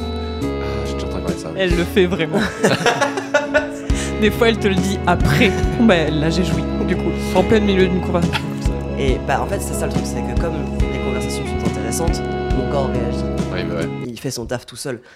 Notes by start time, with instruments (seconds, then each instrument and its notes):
Already playing: upright piano C#3 F#3 G#3 B3, string section B4 F#5 G#5 E6
0.00 bass clarinet D#2, steel-string acoustic guitar B3 E4, alto saxophone A4
0.41 bass clarinet C#2, steel-string acoustic guitar C#3 A3 C#4 E4, upright piano C#3, alto saxophone G#4, string section C#5 E5, closed hi-hat
0.84 upright piano A3, steel-string acoustic guitar C#4 E4 A4, closed hi-hat
1.06 alto saxophone A4
1.27 upright piano E4, snare, closed hi-hat
1.70 bass clarinet E2, upright piano A3, steel-string acoustic guitar C#4 E4, alto saxophone G#4, kick, closed hi-hat
2.14 upright piano C#4, alto saxophone A4
2.57 upright piano A3, steel-string acoustic guitar C#4 E4 A4
3.01 steel-string acoustic guitar A3 C#4 E4 A4, upright piano C#4
3.45 upright piano A3, steel-string acoustic guitar C#4 E4 A4
3.89 bass clarinet C#2, steel-string acoustic guitar C#3 G#3 B3 E4 G#4, upright piano C#3, alto saxophone G#4, string section C#5 G#5 B5 E6, kick, crash
4.12 upright piano G#3
4.33 upright piano C#3, steel-string acoustic guitar B3 E4 G#4, ride
4.56 bass clarinet E2, upright piano G#3, alto saxophone F#4
4.77 steel-string acoustic guitar C#3 G#3 B3 E4 G#4, upright piano C#3, snare, ride
4.99 upright piano G#3
5.20 upright piano C#3, steel-string acoustic guitar B3 E4 G#4, alto saxophone F#4, kick, ride
5.42 upright piano G#3
5.63 bass clarinet C#2, upright piano C#3, steel-string acoustic guitar G#3 B3 E4 G#4, kick, ride
5.85 upright piano G#3
6.07 upright piano C#3, alto saxophone E4, ride
6.28 upright piano G#3, ride
6.49 steel-string acoustic guitar C#3 G#3 B3 E4 G#4, upright piano C#3, snare, ride
6.72 upright piano G#3
6.92 upright piano C#3, steel-string acoustic guitar B3 E4 G#4, alto saxophone G#4, ride
7.16 upright piano G#3
7.36 bass clarinet C#2, upright piano G#2, steel-string acoustic guitar C#3 G#3 B3 E4 G#4, ride
7.59 upright piano G#3
7.79 upright piano C#3, steel-string acoustic guitar B3 E4 G#4, ride
8.01 bass clarinet E2, upright piano G#3
8.22 steel-string acoustic guitar C#3 G#3 B3 E4 G#4, upright piano C#3, snare, ride
8.45 upright piano G#3
8.65 bass clarinet C#2, upright piano C#3 B4, steel-string acoustic guitar B3 E4 G#4, kick, ride
8.89 upright piano G#3 C#5
9.08 bass clarinet C#2, upright piano C#3 E5, steel-string acoustic guitar G#3 B3 E4 G#4, kick, ride
9.30 upright piano G#3 F#5
9.52 upright piano C#3, ride
9.73 upright piano G#3 E5
9.94 steel-string acoustic guitar C#3 G#3 B3 E4 G#4, upright piano C#3 F#5, snare, ride
10.16 upright piano G#3 G#5
10.36 upright piano C#3 G#5, steel-string acoustic guitar B3 E4 G#4, kick, ride
10.59 upright piano G#3
10.79 bass clarinet C#2, steel-string acoustic guitar C#3 F#3 B3 E4 G#4, upright piano C#3, string section G#4 F#5, alto saxophone G#4, kick, ride
11.02 upright piano G#3
11.22 upright piano C#3, steel-string acoustic guitar B3 E4 G#4, ride
11.44 bass clarinet D#2, upright piano G#3, alto saxophone F#4
11.65 steel-string acoustic guitar C#3 F#3 B3 E4 G#4, upright piano C#3, snare, ride
11.87 upright piano G#3
12.07 bass clarinet C#2, upright piano C#3, steel-string acoustic guitar B3 E4 G#4, alto saxophone F#4, kick, ride
12.29 upright piano G#3
12.50 bass clarinet C#2, upright piano C#3, steel-string acoustic guitar F#3 B3 E4 G#4, kick, ride
12.73 upright piano G#3
12.95 upright piano C#3, alto saxophone E4, ride
13.16 upright piano G#3
13.37 steel-string acoustic guitar C#3 F#3 B3 E4 G#4, upright piano C#3, snare, ride
13.59 upright piano G#3
13.80 upright piano C#3, steel-string acoustic guitar B3 E4 G#4, alto saxophone G#4, ride